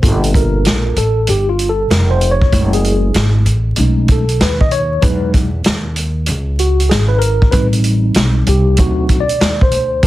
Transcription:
0.02 0.63 G1 loud
0.02 0.93 A#3 soft
0.02 0.93 F4 medium
0.02 0.93 A4 medium
0.02 kick loud
0.02 closed hi-hat medium
0.24 closed hi-hat medium
0.34 0.99 A#4 medium
0.34 kick loud
0.34 closed hi-hat medium
0.65 snare loud
0.65 closed hi-hat medium
0.96 1.26 A1 medium
0.96 1.30 A4 medium
0.96 closed hi-hat medium
1.27 1.87 G1 medium
1.27 1.48 G4 medium
1.27 closed hi-hat loud
1.49 1.68 F4 medium
1.59 closed hi-hat medium
1.69 1.89 A4 medium
1.90 2.50 F1 medium
1.90 2.10 A#4 medium
1.90 snare loud
1.90 closed hi-hat medium
2.11 2.33 C5 medium
2.21 closed hi-hat medium
2.31 2.71 C#5 loud
2.42 kick medium
2.52 3.12 F#1 loud
2.52 3.42 G#3 medium
2.52 3.43 A3 medium
2.52 3.43 E4 medium
2.52 kick loud
2.52 closed hi-hat medium
2.73 3.33 G#4 medium
2.73 closed hi-hat medium
2.84 closed hi-hat medium
3.14 3.45 G#1 medium
3.14 snare loud
3.14 closed hi-hat medium
3.46 3.76 A1 medium
3.46 closed hi-hat medium
3.76 4.37 B1 medium
3.76 4.22 G#3 medium
3.76 4.23 A3 soft
3.76 4.23 C#4 medium
3.76 4.23 D#4 medium
3.76 closed hi-hat loud
4.08 4.43 A4 medium
4.08 kick medium
4.08 closed hi-hat medium
4.29 closed hi-hat medium
4.40 5.00 D#2 medium
4.40 4.62 B4 medium
4.40 snare loud
4.40 closed hi-hat medium
4.61 4.73 D#5 loud
4.61 kick medium
4.71 5.04 C#5 loud
4.71 closed hi-hat medium
5.01 5.62 E2 loud
5.01 5.47 F#3 medium
5.01 5.47 G#3 medium
5.01 5.48 D#4 medium
5.01 5.32 B4 medium
5.01 kick loud
5.01 closed hi-hat medium
5.34 kick loud
5.34 closed hi-hat medium
5.64 6.25 D#2 medium
5.64 snare loud
5.64 closed hi-hat medium
5.96 closed hi-hat medium
6.26 6.88 C#2 medium
6.26 closed hi-hat loud
6.59 6.89 F#4 medium
6.59 closed hi-hat medium
6.80 closed hi-hat medium
6.89 7.50 G#1 medium
6.89 7.09 G#4 medium
6.89 snare loud
6.89 closed hi-hat medium
7.08 7.21 B4 loud
7.19 7.53 A#4 loud
7.19 closed hi-hat medium
7.42 kick medium
7.51 8.13 A1 loud
7.51 8.73 G3 medium
7.51 8.74 C4 medium
7.51 8.74 D#4 medium
7.51 7.66 B4 loud
7.51 kick loud
7.51 closed hi-hat medium
7.73 closed hi-hat medium
7.84 closed hi-hat medium
8.14 8.45 B1 medium
8.14 snare loud
8.14 closed hi-hat medium
8.46 8.77 C2 loud
8.46 8.80 G4 medium
8.46 closed hi-hat medium
8.77 9.38 D2 loud
8.77 9.23 F#3 medium
8.77 9.23 C4 soft
8.77 9.23 D#4 medium
8.77 9.22 F#4 medium
8.77 kick medium
8.77 closed hi-hat loud
9.09 kick medium
9.09 closed hi-hat medium
9.20 9.59 D5 loud
9.29 closed hi-hat medium
9.40 9.70 D#2 medium
9.40 snare loud
9.40 closed hi-hat medium
9.61 10.05 C5 medium
9.61 kick medium
9.71 10.01 D2 medium
9.71 closed hi-hat medium
10.03 10.06 G1 loud
10.03 kick loud
10.03 closed hi-hat medium

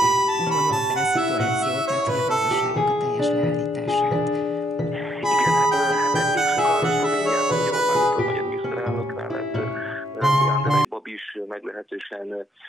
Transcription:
0.00 0.66 A2 medium
0.00 1.15 E4 medium
0.00 2.50 G4 medium
0.00 0.30 B5 loud
0.29 0.50 A5 medium
0.46 1.38 C#4 medium
0.51 0.72 B5 medium
0.71 1.34 A2 medium
0.71 0.94 A5 medium
0.96 1.20 F#5 medium
1.15 3.19 E4 medium
1.15 1.39 E5 medium
1.39 2.02 A2 medium
1.39 2.72 C#4 medium
1.39 1.65 F#5 medium
1.63 1.85 E5 medium
1.87 2.11 C#5 medium
2.07 2.70 A2 medium
2.07 2.29 B4 medium
2.30 2.66 A4 medium
2.51 2.72 G4 medium
2.76 3.38 E3 medium
2.76 3.87 G#4 medium
3.19 4.12 D4 medium
3.43 4.06 E3 medium
3.87 5.22 G#4 medium
4.11 4.74 E3 medium
4.11 5.44 D4 medium
4.79 5.42 E3 medium
5.23 5.44 G#4 medium
5.23 5.68 B5 loud
5.46 6.09 E3 medium
5.46 6.57 G#4 medium
5.71 5.94 G5 medium
5.90 6.81 D4 medium
5.90 6.14 B5 medium
6.14 6.77 E3 medium
6.14 6.37 G5 medium
6.37 6.62 F#5 medium
6.58 7.94 G#4 medium
6.58 6.82 E5 medium
6.82 7.45 E3 medium
6.82 8.15 D4 medium
6.82 7.06 F#5 medium
7.04 7.29 E5 medium
7.28 7.53 C#5 medium
7.51 8.14 E3 medium
7.51 7.72 B4 medium
7.72 8.09 B4 medium
7.95 8.16 G#4 medium
8.18 8.81 A2 medium
8.18 10.85 G4 medium
8.64 9.53 C#4 medium
8.86 9.49 A2 medium
9.30 10.85 E4 medium
9.54 10.17 A2 medium
9.54 10.85 C#4 medium
10.21 10.66 C#3 medium
10.21 10.45 C6 loud
10.66 10.85 D3 medium
10.66 10.85 C6 medium

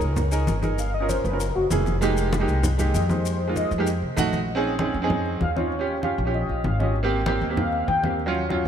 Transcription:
0.00 0.44 C#2 loud
0.00 0.20 D#4 medium
0.00 0.21 G#4 medium
0.00 0.21 A#4 medium
0.00 0.29 A#4 medium
0.00 high conga soft
0.00 maracas soft
0.16 high conga soft
0.16 low conga medium
0.16 maracas medium
0.31 0.53 D#4 medium
0.31 0.54 G#4 medium
0.31 0.54 A#4 loud
0.31 high conga soft
0.31 maracas medium
0.47 1.19 G1 medium
0.47 high conga medium
0.47 maracas medium
0.62 0.78 D#4 medium
0.62 0.78 G#4 medium
0.62 0.79 A#4 medium
0.62 high conga medium
0.62 maracas soft
0.79 0.94 F5 medium
0.79 high conga soft
0.79 maracas medium
0.94 1.09 D#5 loud
0.94 high conga soft
1.00 1.23 C#4 medium
1.00 1.23 F4 medium
1.00 1.24 A#4 loud
1.09 1.24 C5 medium
1.09 high conga medium
1.09 maracas medium
1.24 1.53 F#1 loud
1.24 1.40 B4 medium
1.24 high conga soft
1.24 maracas soft
1.32 1.40 C#4 medium
1.32 1.40 F4 medium
1.32 1.41 A#4 medium
1.40 1.55 A#4 medium
1.40 high conga soft
1.40 maracas medium
1.55 1.70 F#1 medium
1.55 1.65 F#4 medium
1.55 high conga soft
1.70 2.42 F1 medium
1.70 1.92 A#3 medium
1.70 1.93 E4 medium
1.70 1.93 G#4 loud
1.70 high conga medium
1.70 maracas medium
1.86 high conga medium
1.86 maracas soft
2.01 2.29 G#3 loud
2.01 2.29 A#3 loud
2.01 2.29 D#4 loud
2.01 2.30 G4 loud
2.01 high conga soft
2.01 maracas medium
2.17 high conga soft
2.17 maracas medium
2.33 high conga loud
2.33 maracas medium
2.39 2.67 G#3 loud
2.39 2.67 A#3 medium
2.39 2.67 D#4 loud
2.39 2.68 G4 loud
2.48 2.91 C2 loud
2.48 high conga soft
2.48 maracas soft
2.63 high conga soft
2.63 low conga medium
2.63 maracas medium
2.78 3.00 G#3 medium
2.78 3.00 A#3 medium
2.78 3.01 D#4 medium
2.78 3.01 G4 loud
2.78 high conga soft
2.78 low conga medium
2.78 maracas medium
2.94 3.66 F2 loud
2.94 3.10 D#5 medium
2.94 high conga medium
2.94 maracas medium
3.09 3.36 G#3 medium
3.09 3.37 A#3 medium
3.09 3.37 D#4 medium
3.09 3.37 G4 medium
3.09 3.53 C5 medium
3.09 high conga medium
3.09 maracas soft
3.25 high conga soft
3.25 maracas medium
3.40 high conga soft
3.47 3.70 G#3 medium
3.47 3.70 A#3 medium
3.47 3.70 D#4 medium
3.47 3.71 F4 medium
3.56 3.71 D#5 medium
3.56 high conga medium
3.56 maracas medium
3.71 4.00 F2 loud
3.71 high conga soft
3.71 maracas soft
3.78 3.86 G#3 loud
3.78 3.87 A#3 medium
3.78 3.87 D#4 medium
3.78 3.87 G4 loud
3.87 high conga soft
3.87 maracas medium
4.02 4.16 C2 medium
4.02 high conga soft
4.16 4.89 A#1 medium
4.16 4.39 A3 loud
4.16 4.39 D#4 loud
4.16 4.40 F#4 loud
4.16 high conga medium
4.16 maracas medium
4.33 high conga medium
4.33 maracas soft
4.49 high conga soft
4.55 4.72 C4 loud
4.55 4.72 C#4 loud
4.55 4.73 D#4 medium
4.55 4.73 G#4 loud
4.64 high conga soft
4.78 4.95 C4 loud
4.78 4.95 C#4 medium
4.78 4.96 D#4 medium
4.78 4.96 G#4 loud
4.78 high conga medium
4.94 5.38 F2 medium
4.94 high conga soft
5.02 5.40 C4 loud
5.02 5.41 C#4 medium
5.02 5.41 D#4 loud
5.02 5.41 G#4 loud
5.10 high conga soft
5.10 low conga medium
5.26 high conga soft
5.41 6.13 D#2 medium
5.41 5.56 F5 loud
5.41 high conga medium
5.56 5.72 C4 medium
5.56 5.72 C#4 medium
5.56 5.72 D#4 medium
5.56 5.73 F4 medium
5.56 6.00 C#5 medium
5.56 high conga medium
5.72 high conga soft
5.79 5.96 C#4 loud
5.79 5.96 F4 medium
5.79 5.97 G4 loud
5.88 high conga soft
6.02 6.19 C#4 medium
6.02 6.19 F4 medium
6.02 6.20 G4 medium
6.02 6.12 F5 loud
6.02 high conga medium
6.18 6.47 A#1 loud
6.18 high conga soft
6.25 6.63 C#4 medium
6.25 6.64 F4 medium
6.25 6.64 G4 loud
6.34 6.63 D#5 medium
6.34 high conga soft
6.49 6.64 A#1 medium
6.49 high conga soft
6.64 7.36 G#1 loud
6.64 6.79 F5 loud
6.64 high conga medium
6.80 6.95 C#4 medium
6.80 6.96 F4 medium
6.80 6.96 G4 medium
6.80 6.95 D#5 medium
6.80 high conga medium
6.96 high conga soft
7.03 7.19 A#3 loud
7.03 7.20 C4 loud
7.03 7.20 G4 loud
7.11 high conga soft
7.26 7.42 A#3 loud
7.26 7.43 C4 medium
7.26 7.43 G4 loud
7.26 high conga medium
7.41 7.85 D#2 loud
7.41 high conga soft
7.49 7.87 A#3 medium
7.49 7.88 C4 medium
7.49 7.88 G4 medium
7.57 7.86 F5 medium
7.57 high conga soft
7.57 low conga medium
7.72 high conga soft
7.88 8.60 D#2 loud
7.88 8.03 G5 loud
7.88 high conga medium
8.03 8.19 A#3 medium
8.03 8.19 C4 medium
8.03 8.20 G4 medium
8.03 8.13 F5 loud
8.03 high conga medium
8.19 high conga soft
8.26 8.43 F#3 loud
8.26 8.43 C#4 loud
8.26 8.44 F4 loud
8.35 high conga soft
8.49 8.66 F#3 loud
8.49 8.66 C#4 medium
8.49 8.67 F4 loud
8.49 high conga medium

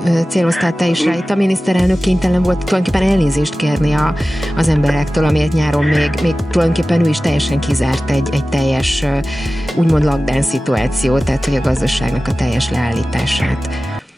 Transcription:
0.00 1.75 C#3 medium
0.00 1.76 G#3 medium
0.00 1.76 B3 medium
0.00 1.76 C#4 medium
0.00 1.76 E4 medium
0.00 1.77 F#4 medium
0.00 1.76 B4 medium
0.00 1.75 E5 medium
1.79 2.25 F#1 loud
1.79 8.76 C#3 medium
1.79 5.26 F#3 medium
1.79 5.26 A3 medium
1.79 10.51 E4 medium
1.79 7.01 G#4 medium
1.79 kick loud
1.79 closed hi-hat medium
1.79 crash loud
2.01 closed hi-hat medium
2.23 2.36 C#2 loud
2.23 closed hi-hat loud
2.34 2.44 F#1 loud
2.45 2.66 F#1 loud
2.45 closed hi-hat medium
2.67 snare loud
2.67 closed hi-hat medium
2.88 3.34 F#1 loud
2.88 kick loud
2.88 closed hi-hat medium
3.01 cross-stick medium
3.11 closed hi-hat medium
3.32 3.43 A1 loud
3.32 closed hi-hat medium
3.54 closed hi-hat medium
3.76 4.18 F#1 loud
3.76 closed hi-hat medium
3.98 closed hi-hat loud
4.20 4.55 F#1 loud
4.20 kick loud
4.20 open hi-hat soft
4.42 snare loud
4.42 closed hi-hat medium
4.53 4.63 G#1 loud
4.64 5.27 F#1 medium
4.64 kick loud
4.64 closed hi-hat medium
4.76 cross-stick loud
4.86 closed hi-hat medium
5.08 closed hi-hat medium
5.30 5.75 C#2 loud
5.30 8.76 G#3 medium
5.30 8.77 B3 medium
5.30 kick loud
5.30 closed hi-hat medium
5.52 closed hi-hat medium
5.73 5.94 E2 loud
5.73 closed hi-hat medium
5.95 6.37 C#2 loud
5.95 closed hi-hat medium
6.17 snare loud
6.17 closed hi-hat medium
6.39 6.84 C#2 loud
6.39 kick loud
6.39 closed hi-hat medium
6.51 cross-stick medium
6.61 closed hi-hat medium
6.83 7.25 G#2 loud
6.83 closed hi-hat medium
7.05 8.78 F#4 medium
7.05 closed hi-hat medium
7.27 7.69 C#2 loud
7.27 closed hi-hat medium
7.49 closed hi-hat loud
7.70 8.76 C#2 loud
7.70 kick loud
7.70 closed hi-hat medium
7.92 snare loud
7.92 closed hi-hat medium
8.14 closed hi-hat medium
8.26 cross-stick medium
8.37 closed hi-hat medium
8.58 closed hi-hat medium
8.80 9.25 F#1 loud
8.80 13.99 C#3 medium
8.80 12.27 F#3 medium
8.80 12.27 A3 medium
8.80 10.53 G#4 medium
8.80 13.99 E5 medium
8.80 13.99 G#5 medium
8.80 kick loud
8.80 closed hi-hat medium
9.02 closed hi-hat medium
9.24 9.36 C#2 loud
9.24 closed hi-hat medium
9.35 9.45 F#1 loud
9.46 9.67 F#1 loud
9.46 closed hi-hat medium
9.68 snare loud
9.68 closed hi-hat medium
9.89 10.35 F#1 loud
9.89 kick loud
9.89 closed hi-hat medium
10.01 cross-stick medium
10.12 closed hi-hat medium
10.33 10.44 A1 loud
10.33 closed hi-hat medium
10.55 12.29 F#4 medium
10.55 12.29 A4 medium
10.55 closed hi-hat medium
10.77 11.19 F#1 loud
10.77 closed hi-hat medium
10.99 closed hi-hat medium
11.21 11.55 F#1 loud
11.21 kick loud
11.21 open hi-hat medium
11.43 snare loud
11.43 closed hi-hat medium
11.54 11.64 G#1 loud
11.64 12.28 F#1 loud
11.64 kick loud
11.64 closed hi-hat medium
11.77 cross-stick medium
11.87 closed hi-hat medium
12.08 closed hi-hat medium
12.30 12.76 C#2 loud
12.30 13.99 G#3 medium
12.30 13.99 B3 medium
12.30 13.99 C#4 medium
12.30 13.99 E4 medium
12.30 13.99 B4 medium
12.30 kick loud
12.30 closed hi-hat medium
12.52 closed hi-hat medium
12.74 12.95 E2 loud
12.74 closed hi-hat medium
12.96 13.38 C#2 loud
12.96 closed hi-hat medium
13.18 snare loud
13.18 closed hi-hat medium
13.40 13.85 C#2 loud
13.40 kick loud
13.40 closed hi-hat medium
13.52 cross-stick medium
13.62 closed hi-hat medium
13.84 13.99 G#2 loud
13.84 closed hi-hat medium

